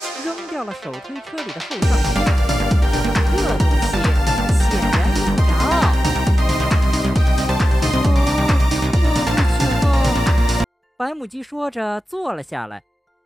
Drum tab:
CC |----------------|x---------------|----------------|----------------|
RD |----------------|----------------|----------------|----------------|
HH |----------------|xxoxxxoxxxoxxxox|xxoxxxoxxxoxxxox|xxoxxxoxxxoxxxox|
CP |----------------|----x-------x---|----x-------x---|----x-------x---|
SD |------------oooo|----------------|----------------|----------------|
T2 |----------------|--o---o---o-----|------o---------|--o---o---o-----|
BD |----------------|o---o---o---o---|o---o---o---o---|o---o---o---o---|

CC |----------------|----------------|
RD |----------------|x-x-x-x-x-x-x-x-|
HH |xxoxxxoxxxoxxxox|xxoxxxoxxxoxxxox|
CP |----x-------x---|----x-------x---|
SD |----------------|----------------|
T2 |------o---------|--o---o---o-----|
BD |o---o---o---o---|o---o---o---o---|